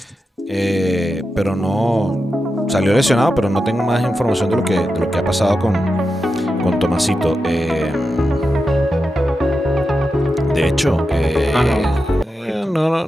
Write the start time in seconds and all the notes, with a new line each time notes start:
0.38 C#3 G#3 B3 C#4 E4 G#4
0.50 E4
0.62 D#4
0.74 E4
0.87 C#4
0.99 E4
1.11 C#4
1.23 E4
1.35 C#4
1.60 F#4
1.84 E4
1.96 D#4
2.09 C#4
2.33 C#4 E4 G#4
2.45 E4
2.57 D#4
2.70 E4
2.82 C#4
2.94 E4
3.06 C#4
3.18 E4
3.31 C#4
3.55 F#4 G#5
3.79 E4 F#5
3.92 D#4
4.04 C#4
4.28 F#2 F#3 A3 C#4 E4 F#4 A4 G#5
4.40 E4
4.53 D#4
4.65 E4
4.77 C#4
4.89 E4
5.01 C#4
5.13 D#4
5.26 C#4
5.50 F#4
5.74 E4
5.87 D#4
5.99 C#4
6.23 G#2 B3 D#4 F#4 G#4
6.36 F#4
6.48 E4
6.60 F#4
6.72 D#4
6.84 F#4
6.96 D#4
7.09 F#4
7.21 D#4
7.45 F#4
7.70 E4
7.82 D#4
7.94 B3 C#4 D#4 G#4
8.18 C#2 C#4 E4 G#4
8.31 C#4
8.43 C#2 E4
8.55 D#4
8.67 C#2 C#4 C#5
8.92 E2 C#4 B4
9.04 D#4
9.16 C#2 E4 B4
9.28 C#4
9.40 C#2 C#4 E4 F#4 C#5
9.52 E4
9.65 C#2
9.77 F#4
9.89 C#2 G#4
10.01 F#4
10.13 C#2 C#4 E4 F#4 G#4
10.26 C#4
10.38 C#2 E4
10.50 D#4
10.62 C#2 C#4
10.87 E2 C#4
10.99 D#4
11.11 C#2 E4
11.23 C#4
11.35 C#2 C#4 E4 G#4
11.48 E4
11.60 C#2
11.72 F#4
11.84 C#2 G#4
11.96 F#4
12.09 F#1 C#4 F#4 A4